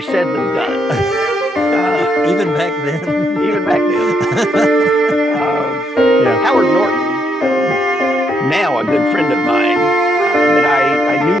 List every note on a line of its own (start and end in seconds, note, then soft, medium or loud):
0.08 0.28 C4 medium
0.08 0.68 D#4 medium
0.08 0.98 A#4 medium
0.37 0.57 G4 medium
0.66 0.87 C4 medium
0.66 1.57 G4 medium
0.96 1.13 G4 medium
0.96 1.37 G4 medium
1.11 1.26 A4 medium
1.27 1.33 A#4 medium
1.41 1.48 C5 medium
1.55 1.76 D4 medium
1.55 2.47 F4 medium
1.55 2.72 A4 medium
1.86 2.06 A4 medium
2.16 2.36 D4 medium
2.46 3.05 D4 medium
2.46 2.87 A4 medium
3.06 5.97 D4 medium
3.06 3.27 D4 medium
3.35 3.63 D4 medium
3.35 3.56 A4 medium
3.66 3.85 D4 medium
3.66 4.35 F4 medium
3.95 4.34 A4 medium
4.41 4.53 G4 medium
4.53 4.73 D4 medium
4.53 5.36 A4 loud
4.82 5.02 A4 medium
5.11 5.30 D4 medium
5.40 5.78 A4 medium
5.96 6.16 C4 medium
5.96 7.42 D#4 medium
5.96 6.23 A#4 loud
6.25 6.55 G4 medium
6.25 6.45 G4 medium
6.53 6.74 C4 medium
6.53 6.85 F4 medium
6.83 7.22 G4 medium
6.83 7.41 G4 medium
7.41 7.61 C4 medium
7.41 8.30 F4 medium
7.41 8.54 G4 medium
7.70 7.90 G4 medium
8.00 8.19 C4 medium
8.28 8.89 D#4 medium
8.28 8.69 G4 medium
8.87 9.07 D4 medium
8.87 11.23 F4 medium
9.16 9.44 D4 medium
9.16 9.37 A4 medium
9.46 9.66 D4 medium
9.46 10.16 F4 medium
9.76 10.15 A4 medium
10.19 10.33 G4 medium
10.34 10.54 D4 medium
10.34 11.17 A4 loud
10.63 10.83 A4 medium
10.92 11.12 D4 medium
11.21 11.38 D4 loud
11.21 11.38 A4 medium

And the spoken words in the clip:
said than done. Uh, even back then. even back then. Um, yeah. Howard Norton, uh, now a good friend of mine, uh, but I I knew